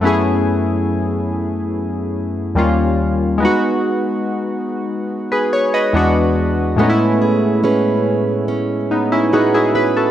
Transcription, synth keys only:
\new Staff \with { instrumentName = "Synth keys" } { \time 4/4 \key fis \dorian \tempo 4 = 71 << { r1 | r2 r16 <gis' b'>16 cis''16 <b' dis''>8 r8. | r2 r8 <b dis'>16 <cis' e'>16 <dis' fis'>16 <e' gis'>16 <gis' b'>16 <fis' a'>16 | } \\ { <fis, a b cis' e' gis'>2. <dis, g ais cis' eis'>4 | <gis b dis' fis'>2. <e, gis b d' fis'>4 | <a, gis b cis' dis' e'>1 | } >> }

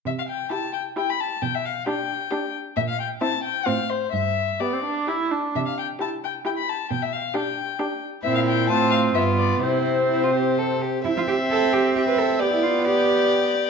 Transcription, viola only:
\new Staff \with { instrumentName = "Viola" } { \time 3/4 \key c \major \tempo 4 = 133 r4 e'4 e'4 | r4 d'4 d'4 | r4 c'4 c'4 | r4 b16 c'16 d'8 e'8 d'8 |
r4 e'4 e'4 | r4 d'4 d'4 | c'4 c'4 b4 | c'2~ c'8 r8 |
c'2. | b2. | }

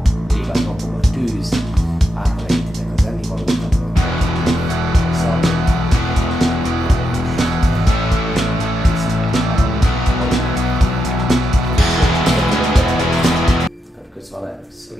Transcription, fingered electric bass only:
\new Staff \with { instrumentName = "Fingered electric bass" } { \clef bass \time 4/4 \key e \major \tempo 4 = 123 a,,8 a,,8 a,,8 a,,8 a,,8 a,,8 a,,8 e,8 | a,,8 a,,8 a,,8 a,,8 a,,8 a,,8 a,,8 a,,8 | e,,8 e,,8 e,,8 e,,8 e,,8 e,,8 e,,8 b,,8 | e,,8 e,,8 e,,8 e,,8 e,,8 e,,8 e,,8 gis,,8 |
a,,8 a,,8 a,,8 a,,8 a,,8 a,,8 a,,8 cis,8 | b,,8 b,,8 b,,8 b,,8 b,,8 b,,8 b,,8 b,,8 | e,,8 e,,8 b,,8 d,8 e,,8 e,,8 e,,8 e,,8 | }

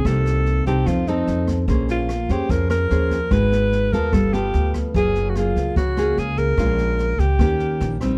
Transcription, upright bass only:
\new Staff \with { instrumentName = "Upright bass" } { \clef bass \time 4/4 \key bes \dorian \tempo 4 = 147 c,4. c,8 f,4 f,4 | bes,,4. f,8 f,4 ees,4 | aes,,4. ees,8 g,,4 d,4 | ges,,4. des,8 des,4 des,4 |
bes,,4. des,8 ees,4 bes,,4 | }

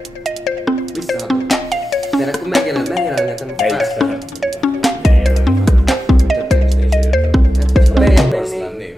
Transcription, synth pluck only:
\new Staff \with { instrumentName = "Synth pluck" } { \time 4/4 \key c \phrygian \tempo 4 = 144 <c' c'' ees''>8 ees''8 c''8 c'4 c''8 c'8 ees''8 | f''8 des''8 des'4 des''8 des'8 f''8 des''8~ | des''8 f''8 des''8 des'4 des''8 des'8 f''8 | ees''8 c''8 c'4 c''8 c'8 ees''8 c''8~ |
c''8 ees''8 c''8 c'4 c''8 c'8 ees''8 | }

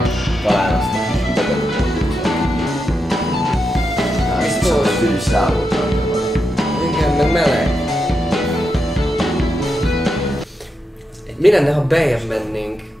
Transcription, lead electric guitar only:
\new Staff \with { instrumentName = "Lead electric guitar" } { \time 4/4 \key b \minor \tempo 4 = 138 r4 \tuplet 3/2 { a''8 fis''8 a''8 e''8 d''8 e''8 b'8 a'8 b'8 } | \tuplet 3/2 { fis'8 e'8 fis'8 d'8 d'4~ } d'8 r8 b''8 a''8 | fis''8 eis''8 e''8 fis''8 e''8 d''8 b'8 d''8 | b'8 a'2 r8 b''4 |
fis''8 eis''8 e''8 d''8 fis''8 d''8 b'8 a'8 | d''8 a'8 fis'8 e'8 a'8 b'4 r8 | }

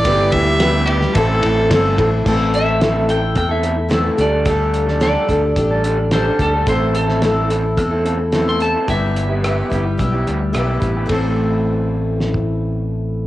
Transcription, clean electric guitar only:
\new Staff \with { instrumentName = "Clean electric guitar" } { \time 4/4 \key a \minor \tempo 4 = 109 <g b e' g'>8. <b e' g'>16 <g b e' g'>8 <g b e' g'>8 <a, e c' e' a'>16 <c' e' a'>16 <e c' e' a'>16 <c' e' a'>16 <a, e c' e' a'>8 <e c' e' a'>8 | <a, e c' e' a'>8. <c' e' a'>16 <a, e c' e' a'>8 <e c' e' a'>8. <c' e' a'>16 <e c' e' a'>8 <a, e c' e' a'>16 <c' e' a'>16 <d g d' a'>16 <g d' a'>16 | <d g d' a'>8. <g d' a'>16 <d g d' a'>8 <d g d' a'>8. <g d' a'>16 <d g d' a'>8 <d g d' a'>16 <g d' a'>8 <g d' a'>16 | <a, e c' e' a'>8. <c' e' a'>16 <a, e c' e' a'>8 <e c' e' a'>8. <c' e' a'>16 <e c' e' a'>8 <a, e c' e' a'>16 <c' e' a'>8 <c' e' a'>16 |
<g b e' g'>8. <b e' g'>16 <g b e' g'>8 <g b e' g'>8. <b e' g'>16 <g b e' g'>8 <g b e' g'>16 <b e' g'>8 <b e' g'>16 | <a, e c' e' a'>1 | }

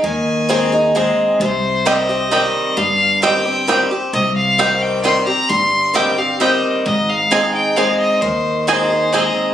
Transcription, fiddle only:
\new Staff \with { instrumentName = "Fiddle" } { \time 3/4 \key c \minor \tempo 4 = 132 aes''2 r4 | c''4 ees''2 | f''4 g''4. r8 | ees''8 f''4 g''8 c'''8 bes''8 |
c'''4 g''8 f''8 ees''8. r16 | ees''8 f''4 g''8 f''8 ees''8 | c''4 c''4 ees''8. r16 | }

